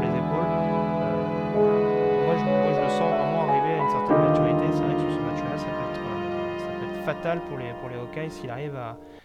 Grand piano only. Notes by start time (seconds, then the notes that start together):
Already playing: E2 E3 D4 F#4 G#4 B4 D5 G#5
1.54 G#3 E4 G#4
2.18 B4
2.47 C#5
2.77 D5
3.11 E5
3.48 G#5
3.79 B5
4.08 D#2 D3 D#3 F4 G4 D#5